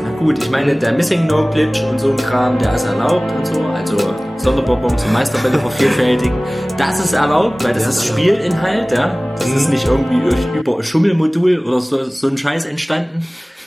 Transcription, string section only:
0.00 1.26 D2 medium
0.00 10.62 A2 medium
0.00 1.26 F#3 medium
1.29 4.85 E3 medium
1.29 4.85 C4 medium
4.88 8.46 D2 medium
4.88 8.46 F#3 medium
8.50 10.62 E3 medium
8.50 10.62 C4 medium

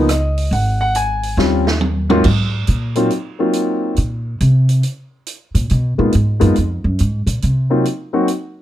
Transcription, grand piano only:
0.11 0.50 D#5 medium
0.53 0.79 F#5 medium
0.81 0.95 F#5 medium
0.96 1.36 G#5 medium
1.38 1.64 G3 medium
1.38 1.64 C4 medium
1.38 1.64 C#4 medium
1.38 1.64 F4 medium
2.10 2.23 G#2 medium
2.10 2.23 F#3 medium
2.10 2.23 A#3 medium
2.10 2.23 C4 medium
2.10 2.23 F4 medium
2.96 3.09 F#3 medium
2.96 3.09 A#3 medium
2.96 3.09 C4 medium
2.96 3.09 D#4 soft
2.96 3.10 F4 medium
3.39 3.94 F#3 medium
3.39 3.94 A#3 medium
3.39 3.94 C4 medium
3.39 3.94 D#4 soft
3.39 3.94 F4 medium
5.98 6.11 G#3 medium
5.98 6.11 A#3 medium
5.98 6.11 B3 medium
5.98 6.11 D#4 soft
5.98 6.12 F4 medium
6.40 6.54 G#3 medium
6.40 6.54 A#3 medium
6.40 6.54 B3 medium
6.40 6.54 D#4 medium
6.40 6.54 F4 medium
7.70 7.83 F#3 medium
7.70 7.83 A#3 medium
7.70 7.84 C4 medium
7.70 7.84 D#4 medium
7.70 7.84 F4 medium
8.13 8.26 F#3 medium
8.13 8.26 A#3 soft
8.13 8.26 C4 medium
8.13 8.27 D#4 medium
8.13 8.27 F#4 medium

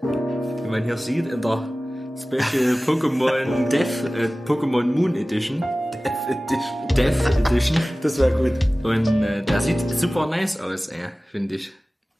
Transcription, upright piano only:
0.03 3.42 C3 medium
0.03 3.43 A#3 medium
0.03 0.14 D4 soft
0.07 3.45 F4 medium
0.07 3.45 D5 medium
0.12 3.47 D#4 medium
3.46 6.85 A#2 medium
3.46 6.86 A#3 medium
3.46 6.87 C4 medium
3.50 6.88 G#4 medium
3.50 6.88 D5 medium
5.62 6.02 F5 medium
6.05 6.45 G#5 medium
6.47 6.87 A#5 medium
6.89 9.43 C3 medium
6.89 9.44 A#3 medium
6.89 9.44 D#4 medium
6.93 9.45 F4 medium
6.93 9.46 D5 medium
9.47 10.27 A#2 medium
9.47 10.27 A#3 medium
9.47 10.27 C4 medium
9.47 10.27 G4 medium
9.47 10.27 G#4 medium
9.47 10.27 D5 medium

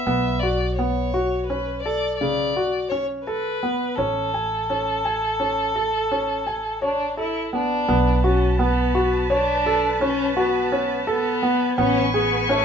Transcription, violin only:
0.00 0.41 E5 medium
0.40 0.75 D5 medium
0.75 1.44 C#5 medium
1.47 1.81 B4 medium
1.82 2.16 D5 medium
2.17 2.86 D5 medium
2.89 3.06 C#5 medium
3.25 3.97 B4 medium
3.96 6.81 A4 medium
6.83 7.16 D4 medium
7.19 7.51 E4 medium
7.54 8.21 D4 medium
8.26 8.58 C#4 medium
8.61 9.27 B3 medium
9.32 9.98 D4 medium
10.02 10.35 C#4 medium
10.37 11.04 B3 medium
11.09 11.75 B3 medium
11.79 12.12 C#4 medium
12.15 12.53 B3 medium
12.51 12.65 A3 medium

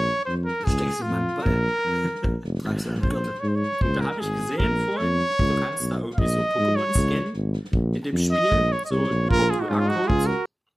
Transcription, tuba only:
0.00 0.10 A#1 medium
0.27 0.49 F2 medium
0.67 0.89 C#2 medium
1.06 1.28 F2 medium
1.44 1.66 A#1 loud
1.85 2.07 F2 medium
2.24 2.35 A#1 medium
2.44 2.62 F1 medium
2.63 2.81 G#1 medium
2.84 3.02 A#1 medium
3.03 3.25 A#1 medium
3.43 3.65 G#2 medium
3.83 4.05 C#2 medium
4.22 4.43 G#1 medium
4.62 4.83 A#1 medium
5.00 5.22 F2 medium
5.40 5.61 C#2 loud
5.79 6.00 B1 medium
6.19 6.40 A#1 loud
6.57 6.79 G#2 medium
6.97 7.18 C#2 loud
7.35 7.56 G#1 medium
7.73 7.95 A#1 loud
8.12 8.34 F2 loud
8.52 8.73 A#1 loud
8.90 9.09 C2 medium
9.10 9.28 A#1 medium
9.31 9.52 A#1 loud
9.70 9.91 G#2 medium
10.09 10.31 C#2 loud

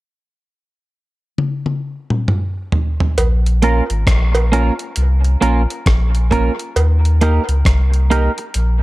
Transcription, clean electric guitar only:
3.62 3.82 A#3 medium
3.62 3.83 C#4 medium
3.62 3.83 F4 medium
3.62 3.83 A#4 medium
4.52 4.72 A#3 medium
4.52 4.72 C#4 medium
4.52 4.72 F4 medium
4.52 4.73 A#4 medium
5.41 5.61 A#3 medium
5.41 5.62 C#4 medium
5.41 5.62 F4 medium
5.41 5.62 A#4 medium
6.31 6.51 A#3 medium
6.31 6.51 C#4 medium
6.31 6.51 F4 medium
6.31 6.52 A#4 medium
7.21 7.41 A#3 medium
7.21 7.41 D#4 medium
7.21 7.42 G4 medium
7.21 7.42 A#4 medium
8.10 8.30 A#3 medium
8.10 8.30 D#4 medium
8.10 8.31 G4 medium
8.10 8.31 A#4 loud
8.38 muted clean electric guitar stroke soft

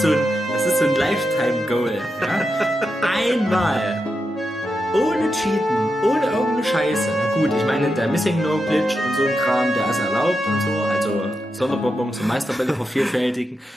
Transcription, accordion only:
0.00 1.65 C5 loud
1.99 2.26 D#5 medium
2.28 2.84 E5 loud
2.84 3.17 C#5 medium
3.15 3.40 C5 medium
3.39 3.46 F#5 medium
3.44 4.00 E5 medium
4.36 4.65 C#5 medium
4.65 5.16 A4 medium
5.14 5.20 C5 medium
5.21 6.59 A4 medium
6.65 6.90 C5 loud
6.93 7.46 C#5 loud
7.51 7.77 A4 loud
7.80 7.86 G#4 medium
7.87 7.93 G#4 medium
7.95 8.00 G#4 medium
8.01 8.06 G#4 medium
8.08 8.14 G#4 medium
8.15 8.23 G#4 medium
8.24 8.31 G#4 medium
8.37 8.92 C5 loud
8.96 9.26 D#5 loud
9.26 11.04 C#5 loud

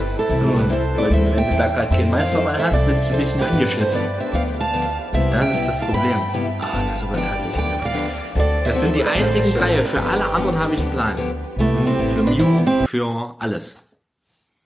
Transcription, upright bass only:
0.00 0.14 G1 medium
0.29 0.94 C2 medium
1.10 1.44 D2 medium
1.51 1.85 E2 medium
1.90 2.55 F2 medium
2.71 3.35 C2 medium
3.52 4.16 G2 medium
4.33 4.97 D2 medium
5.13 5.77 C2 medium
5.92 6.57 G2 medium
6.73 7.38 G1 medium
7.55 8.19 D2 medium
8.36 9.00 D2 loud
9.15 9.80 A1 medium
9.96 10.61 G1 medium
10.77 11.42 D2 medium
11.56 11.96 C2 medium
11.99 12.38 A1 medium
12.40 12.79 G1 medium
12.80 12.86 B1 medium

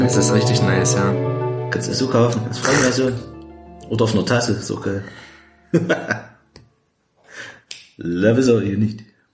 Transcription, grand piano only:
0.00 0.17 D3 medium
0.13 0.33 A3 medium
0.45 0.65 C#3 medium
0.61 0.82 B3 medium
0.78 0.98 C#3 medium
1.10 1.30 C#4 medium
1.25 1.46 D3 medium
1.74 1.94 A3 medium
1.89 2.10 D3 soft
2.05 2.26 A3 medium
2.37 2.58 C#3 medium
2.53 2.74 B3 medium
2.69 2.90 C#3 medium
3.01 3.22 C#4 medium
3.18 3.38 D3 medium
3.66 3.86 F3 medium
3.82 4.02 D3 medium
3.98 4.18 F3 medium
4.30 4.50 C#3 medium
4.46 4.66 A3 medium
4.61 4.82 C#3 medium
4.94 5.14 C#4 medium
5.10 5.31 D3 medium
5.58 5.79 F3 medium
5.73 5.95 D3 soft
5.90 6.11 F3 medium
6.22 6.43 C#3 soft
6.38 6.59 A3 medium
6.54 6.75 C#3 soft

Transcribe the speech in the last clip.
Das ist richtig nice, ja. Kannst du so kaufen, als Freundversion. Oder auf einer Tasse, ist auch geil. Love is all you need.